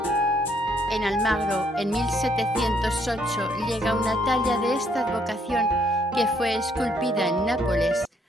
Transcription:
0.00 1.00 D4 medium
0.00 1.05 D#4 medium
0.00 1.04 F4 medium
0.00 0.73 G4 medium
0.00 1.11 A#4 medium
0.00 0.30 C5 medium
0.04 0.43 F1 medium
0.04 1.35 F3 medium
0.04 0.44 G#5 loud
0.04 shaker medium
0.15 shaker soft
0.46 0.66 F1 medium
0.46 1.06 A#5 loud
0.46 shaker medium
0.57 shaker soft
0.67 1.06 F1 medium
0.67 0.87 G#4 medium
0.77 shaker medium
0.88 2.24 G#4 medium
1.09 1.28 F1 medium
1.09 1.29 G#5 medium
1.19 shaker soft
1.30 1.89 D#2 medium
1.30 2.61 D#3 medium
1.30 1.70 G5 medium
1.40 shaker soft
1.50 3.02 F4 medium
1.50 shaker medium
1.61 shaker soft
1.73 1.79 F5 medium
1.92 2.52 A#1 medium
1.92 3.24 D#4 medium
1.92 2.58 G5 loud
1.92 shaker medium
2.03 shaker soft
2.13 3.32 C5 medium
2.55 2.94 A#1 medium
2.55 3.87 A#2 medium
2.55 2.62 C6 medium
2.55 shaker medium
2.61 2.98 A#5 loud
2.77 shaker soft
2.87 3.07 F5 medium
2.97 3.17 A#1 medium
2.97 3.88 G5 medium
2.97 shaker medium
3.08 4.07 F5 medium
3.18 3.57 A#1 medium
3.18 3.66 D4 medium
3.18 3.56 D#5 medium
3.18 3.58 C6 medium
3.28 3.49 D5 medium
3.28 shaker soft
3.39 3.81 C5 medium
3.50 3.70 D5 medium
3.50 shaker soft
3.60 3.80 A#1 medium
3.60 4.67 D#5 medium
3.60 3.67 A#5 medium
3.71 4.81 D5 medium
3.71 shaker soft
3.82 4.41 G#1 medium
3.82 5.13 G#2 medium
3.82 5.00 C5 medium
3.82 4.83 C6 medium
3.92 4.12 A#4 medium
4.02 4.23 G#4 medium
4.02 shaker medium
4.13 5.40 A#4 medium
4.23 4.60 G#4 medium
4.34 4.54 G4 medium
4.44 5.03 D#2 medium
4.44 5.13 G#3 medium
4.44 4.86 F4 medium
4.44 shaker medium
4.54 4.75 G4 medium
4.54 shaker soft
4.65 6.01 G#4 medium
4.75 6.16 G4 medium
4.75 shaker soft
4.86 6.37 F4 medium
4.86 5.26 F5 medium
4.97 5.56 D#4 medium
5.07 5.26 F2 loud
5.07 5.69 F3 medium
5.49 5.68 F2 medium
5.49 6.60 D5 medium
5.49 6.09 G#5 loud
5.70 6.29 F2 medium
5.70 6.38 F3 medium
6.12 7.92 C4 medium
6.12 6.33 G#5 medium
6.33 6.71 D#2 medium
6.33 6.78 G5 medium
6.54 7.81 A#4 medium
6.75 6.94 D#2 medium
6.75 7.64 D#3 medium
6.75 6.98 F5 medium
6.95 7.34 D#3 medium
6.95 8.05 G4 medium
6.95 7.62 D#5 medium
7.17 8.05 A#3 medium
7.38 7.57 D#2 loud
7.58 7.77 A#1 loud
7.58 8.05 A#2 medium
7.58 7.65 F5 medium
7.64 8.04 D5 loud
7.91 8.05 F5 medium
8.00 8.05 A#1 medium
8.00 8.05 D#5 medium

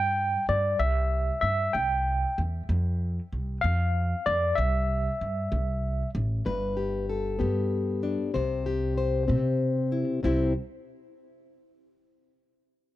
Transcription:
0.00 0.35 G2 medium
0.00 0.45 G5 loud
0.49 0.73 G2 medium
0.49 0.81 D5 medium
0.79 1.29 C2 medium
0.79 1.40 E5 medium
1.41 1.67 G2 medium
1.41 1.74 E5 medium
1.73 2.24 C2 medium
1.73 2.40 G5 medium
2.38 2.62 E2 medium
2.69 3.18 F2 medium
3.33 3.57 C2 medium
3.61 4.13 F2 medium
3.61 4.27 F5 medium
4.26 4.51 F2 medium
4.26 4.58 D5 medium
4.55 5.07 C2 medium
4.55 6.09 E5 medium
5.21 5.45 G2 medium
5.52 6.01 C2 medium
6.15 6.39 A1 medium
6.45 7.42 G1 medium
6.45 8.34 G2 medium
6.45 7.08 B4 medium
6.77 7.39 G4 medium
7.09 8.31 A4 medium
7.39 8.15 G2 medium
7.39 8.30 B3 medium
7.39 8.66 G4 soft
8.03 8.31 D4 medium
8.34 9.31 C2 medium
8.34 10.22 C3 medium
8.34 8.96 C5 medium
8.66 9.27 G4 medium
8.98 10.20 C5 medium
9.28 10.04 C3 medium
9.28 10.19 C4 medium
9.28 10.19 G4 medium
9.92 10.20 E4 medium
10.23 10.53 C2 medium
10.23 10.52 C3 medium
10.23 10.52 C4 medium
10.23 10.53 E4 medium
10.23 10.53 G4 medium
10.23 10.53 C5 medium

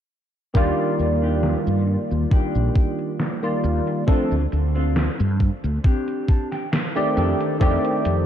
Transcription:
0.54 0.70 D#2 medium
0.54 3.37 D#3 medium
0.54 3.37 G3 medium
0.54 3.38 A#3 medium
0.54 0.88 D4 loud
0.54 0.89 D#4 loud
0.54 3.38 F4 medium
0.54 0.89 G4 loud
0.54 3.38 D5 medium
0.54 kick loud
0.54 closed hi-hat medium
0.78 closed hi-hat soft
0.99 1.54 D#2 medium
0.99 closed hi-hat medium
1.22 1.55 D4 medium
1.22 1.55 D#4 medium
1.22 1.55 G4 medium
1.22 closed hi-hat soft
1.43 snare loud
1.43 closed hi-hat medium
1.66 1.95 G2 medium
1.66 closed hi-hat soft
1.87 muted clean electric guitar stroke soft
1.87 closed hi-hat soft
2.11 2.25 D#2 medium
2.11 closed hi-hat soft
2.31 3.09 D4 medium
2.31 3.09 D#4 medium
2.31 3.10 G4 medium
2.31 muted fretless electric bass stroke soft
2.31 kick loud
2.31 closed hi-hat medium
2.55 2.69 A#1 medium
2.55 closed hi-hat soft
2.75 kick medium
2.75 closed hi-hat medium
2.99 closed hi-hat soft
3.20 snare loud
3.20 closed hi-hat medium
3.42 4.03 D#3 medium
3.42 4.03 G3 medium
3.42 4.03 A#3 medium
3.42 4.03 F4 medium
3.42 4.03 D5 medium
3.42 closed hi-hat soft
3.64 3.79 D#2 medium
3.64 closed hi-hat medium
3.86 muted clean electric guitar stroke medium
3.86 closed hi-hat soft
4.07 4.34 F3 medium
4.07 4.34 A3 medium
4.07 4.41 C4 loud
4.07 4.34 C4 medium
4.07 4.34 D4 medium
4.07 4.42 D4 loud
4.07 4.42 F4 loud
4.07 4.35 A4 medium
4.07 muted fretless electric bass stroke soft
4.07 kick loud
4.07 closed hi-hat medium
4.31 4.45 D2 medium
4.31 closed hi-hat soft
4.52 5.07 D2 medium
4.52 closed hi-hat medium
4.75 5.07 C4 medium
4.75 5.08 D4 medium
4.75 5.09 F4 medium
4.75 closed hi-hat soft
4.96 snare loud
4.96 closed hi-hat medium
5.20 5.48 G2 medium
5.20 closed hi-hat soft
5.40 muted clean electric guitar stroke soft
5.40 kick medium
5.40 closed hi-hat soft
5.64 5.78 D2 medium
5.64 closed hi-hat soft
5.84 6.62 C4 medium
5.84 6.62 D4 medium
5.84 6.63 G4 medium
5.84 kick loud
5.84 closed hi-hat medium
6.08 closed hi-hat soft
6.28 6.50 A5 medium
6.28 kick medium
6.28 closed hi-hat medium
6.52 6.71 G5 medium
6.52 snare soft
6.52 closed hi-hat soft
6.72 7.13 F5 medium
6.72 snare loud
6.72 closed hi-hat medium
6.96 7.56 D#3 medium
6.96 7.56 A3 medium
6.96 7.56 C4 medium
6.96 7.56 G4 medium
6.96 7.56 D5 medium
6.96 closed hi-hat soft
7.15 7.32 F2 medium
7.15 8.04 D4 medium
7.15 8.05 D#4 medium
7.15 8.05 G4 medium
7.15 8.05 A4 loud
7.15 7.58 D5 medium
7.15 closed hi-hat medium
7.40 closed hi-hat soft
7.59 7.76 F2 medium
7.59 8.25 D#3 medium
7.59 8.25 A3 medium
7.59 8.25 C4 medium
7.59 8.25 G4 medium
7.59 8.25 D5 medium
7.59 kick loud
7.59 closed hi-hat medium
7.85 closed hi-hat soft
8.05 8.25 F2 medium
8.05 closed hi-hat medium

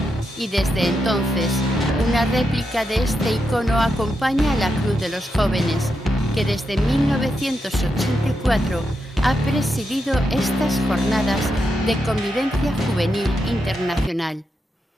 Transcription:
0.00 0.19 D1 medium
0.00 0.17 D2 medium
0.00 0.17 A2 medium
0.22 open hi-hat medium
0.57 0.68 F1 loud
0.57 0.69 F2 medium
0.57 0.69 C3 loud
0.57 kick loud
0.68 0.79 D1 medium
0.68 0.80 D2 medium
0.68 0.80 A2 medium
0.80 1.73 C2 medium
0.80 1.75 C3 loud
0.80 1.76 G3 loud
0.80 1.76 C4 loud
0.80 snare loud
0.80 open hi-hat medium
1.41 open hi-hat medium
1.61 snare soft
1.76 1.98 D1 loud
1.76 1.98 D2 medium
1.76 1.99 A2 loud
1.76 2.00 D3 loud
1.76 snare medium
1.89 floor tom loud
2.00 2.34 D1 loud
2.00 2.35 D2 medium
2.00 2.35 A2 medium
2.00 2.36 D3 loud
2.00 kick loud
2.00 open hi-hat medium
2.00 crash medium
2.36 2.58 D1 medium
2.36 2.55 D2 medium
2.36 2.55 A2 medium
2.61 open hi-hat medium
2.96 3.07 F1 loud
2.96 3.08 F2 medium
2.96 3.08 C3 loud
2.96 kick loud
3.08 3.18 D1 medium
3.08 3.18 D2 medium
3.08 3.18 A2 medium
3.19 3.53 D1 medium
3.19 3.49 D2 medium
3.19 3.49 A2 medium
3.19 snare loud
3.19 open hi-hat medium
3.67 3.78 C2 medium
3.67 3.79 C3 medium
3.67 3.79 G3 medium
3.67 kick loud
3.79 4.14 D1 medium
3.79 4.09 D2 medium
3.79 4.09 A2 medium
3.79 open hi-hat medium
4.39 4.73 D1 medium
4.39 4.74 D2 medium
4.39 4.75 A2 medium
4.39 4.75 D3 loud
4.39 kick loud
4.39 open hi-hat medium
4.75 4.97 D1 medium
4.75 4.94 D2 medium
4.75 4.94 A2 medium
4.99 open hi-hat medium
5.34 5.46 F1 loud
5.34 5.45 F2 medium
5.34 5.46 C3 loud
5.34 kick loud
5.46 5.57 D1 medium
5.46 5.57 D2 medium
5.46 5.57 A2 medium
5.58 5.92 D1 medium
5.58 5.87 D2 medium
5.58 5.88 A2 medium
5.58 snare loud
5.58 open hi-hat medium
6.06 6.17 C2 medium
6.06 6.17 C3 medium
6.06 6.17 G3 medium
6.06 kick loud
6.18 6.52 D1 medium
6.18 6.47 D2 medium
6.18 6.48 A2 medium
6.18 open hi-hat medium
6.37 snare soft
6.77 7.12 D1 loud
6.77 7.12 D2 loud
6.77 7.13 A2 loud
6.77 7.13 D3 loud
6.77 kick loud
6.77 open hi-hat medium
7.13 7.36 D1 medium
7.13 7.32 D2 medium
7.13 7.33 A2 medium
7.37 open hi-hat medium
7.73 7.83 F1 loud
7.73 7.85 F2 medium
7.73 7.85 C3 medium
7.73 kick loud
7.84 7.96 D1 medium
7.84 7.95 D2 medium
7.84 7.96 A2 medium
7.97 8.31 D1 medium
7.97 8.26 D2 medium
7.97 8.27 A2 medium
7.97 snare loud
7.97 open hi-hat medium
8.45 8.56 C2 loud
8.45 8.57 C3 medium
8.45 8.57 G3 medium
8.45 kick loud
8.56 8.91 D1 medium
8.56 8.87 D2 medium
8.56 8.87 A2 medium
8.56 open hi-hat medium
9.17 9.51 D1 loud
9.17 9.53 D2 medium
9.17 9.54 A2 loud
9.17 9.54 D3 loud
9.17 kick loud
9.17 open hi-hat medium
9.53 9.75 D1 medium
9.53 9.73 D2 medium
9.53 9.73 A2 medium
9.78 open hi-hat medium
10.13 10.24 F1 loud
10.13 10.24 F2 medium
10.13 10.25 C3 loud
10.13 kick loud
10.26 10.36 D2 medium
10.26 10.37 A2 medium
10.36 11.30 C2 loud
10.36 11.32 C3 medium
10.36 11.33 G3 loud
10.36 11.33 C4 loud
10.36 snare loud
10.36 open hi-hat medium
10.97 open hi-hat medium
11.33 11.55 D1 loud
11.33 11.54 D2 medium
11.33 11.55 A2 loud
11.33 11.56 D3 loud
11.33 snare medium
11.45 floor tom loud
11.56 11.91 D1 medium
11.56 11.91 D2 medium
11.56 11.92 A2 medium
11.56 11.93 D3 loud
11.56 kick loud
11.56 crash loud
11.92 12.15 D1 medium
11.92 12.12 D2 medium
11.92 12.12 A2 medium
11.92 ride medium
12.18 ride medium
12.53 12.65 F1 medium
12.53 12.64 F2 medium
12.53 12.65 C3 medium
12.53 kick loud
12.53 ride medium
12.65 12.77 D1 medium
12.65 12.76 D2 medium
12.65 12.76 A2 medium
12.77 13.12 D1 medium
12.77 13.07 D2 medium
12.77 13.07 A2 medium
12.77 snare loud
12.77 ride medium
13.14 ride medium
13.25 13.36 C2 medium
13.25 13.37 C3 medium
13.25 13.37 G3 medium
13.25 kick loud
13.37 13.72 D1 medium
13.37 13.67 D2 medium
13.37 13.67 A2 medium
13.37 ride medium
13.74 ride medium
13.97 14.07 D1 loud
13.97 14.07 D2 medium
13.97 14.07 A2 medium
13.97 14.07 D3 loud
13.97 kick loud
13.97 ride medium

